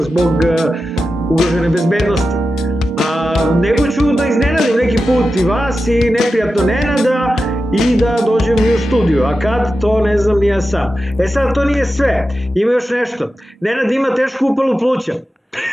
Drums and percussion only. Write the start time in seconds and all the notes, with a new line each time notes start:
0.18 closed hi-hat
0.42 kick
0.57 closed hi-hat
0.98 kick, closed hi-hat
1.38 snare, closed hi-hat
1.77 closed hi-hat
2.00 kick
2.17 kick, closed hi-hat
2.57 closed hi-hat
2.81 kick
2.98 snare, closed hi-hat
3.35 kick, closed hi-hat
3.77 kick, closed hi-hat
4.00 kick
4.18 closed hi-hat
4.42 kick
4.58 snare, closed hi-hat
4.97 kick, crash
5.37 closed hi-hat
5.77 closed hi-hat
6.01 kick
6.18 snare, closed hi-hat
6.57 closed hi-hat
6.82 kick
6.97 closed hi-hat
7.38 kick, closed hi-hat
7.77 snare, closed hi-hat
7.99 kick
8.17 closed hi-hat
8.40 kick
8.57 kick, crash